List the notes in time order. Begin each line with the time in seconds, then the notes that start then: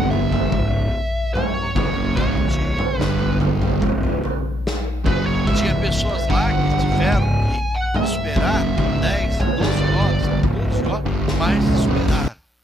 Already playing: G1 G2 D3 G3
0.11 E5, floor tom
0.32 floor tom, mid tom
0.52 C#1 C#2 G#2, kick, floor tom
1.34 C#5, mid tom
1.76 F#1 F#2 C#3 F#3, kick, floor tom
2.16 C#1 C#2 G#2 C#5, kick, floor tom
2.37 C#1 C#2 G#2, floor tom
2.79 floor tom, mid tom
2.99 G1 G2 D3 G3 B4, snare
3.19 floor tom
3.40 floor tom, mid tom
3.62 floor tom, mid tom
3.81 C#1 C#2 G#2, kick, floor tom
4.03 floor tom
4.24 floor tom
4.67 snare
5.04 F#1 F#2 C#3 F#3 B4, kick, floor tom
5.26 C#5
5.46 C#1 C#2 G#2 E5, kick, floor tom
5.67 C#1 C#2 G#2, floor tom
6.09 floor tom
6.30 G1 G2 D3 G3 F#5, kick
6.51 floor tom
6.71 floor tom
6.92 floor tom, mid tom
7.12 C#1 C#2 G#2 G#5, kick, floor tom
7.76 F#5
7.94 E5, mid tom
8.36 F#1 F#2 C#3 F#3, kick, floor tom
8.77 C#1 C#2 G#2 E5, kick, floor tom
8.98 C#1 C#2 G#2, floor tom
9.40 C#5, floor tom, mid tom
9.60 G1 G2 D3 G3 D5, snare
9.81 floor tom
10.02 floor tom, mid tom
10.23 floor tom, mid tom
10.43 C#1 C#2 G#2, kick, floor tom
10.65 floor tom
10.85 floor tom
11.05 G1 G2 D3 G3
11.28 snare
11.46 C#1 C#2 G#2 C#3, high tom
11.67 mid tom
11.88 F#1 F#2 C#3, floor tom
12.08 C#1 C#2 G#2 C#3, kick, open hi-hat